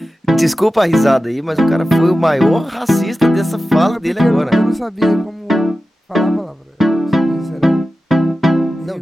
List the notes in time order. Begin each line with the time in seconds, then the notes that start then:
0.28 E3 A3 C4 E4
0.93 E3 A3 C4 E4
1.58 E3 A3 C4 E4
1.91 E3 G3 B3 E4
2.41 E3 G3 B3 E4
2.89 E3 G3 B3 E4
3.21 E3 G3 B3 E4
3.71 E3 G3 B3 E4
4.19 E3 G3 B3 E4
4.52 F#3 A3 D4 E4
5.02 F#3 A3 D4 E4
5.50 F#3 A3 D4 E4
6.15 F#3 A3 D4 E4
6.80 F#3 A3 D4 E4
7.13 E3 G3 C4 E4
7.63 E3 G3 C4 E4
8.11 E3 G3 C4 E4
8.43 E3 G3 C4 E4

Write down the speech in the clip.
Desculpa a risada aí, mas É. o cara foi o maior racista dessa fala Não, é dele porque eu não- agora. Eu não, sabia como falar a palavra. Eu não sabia se era. Não,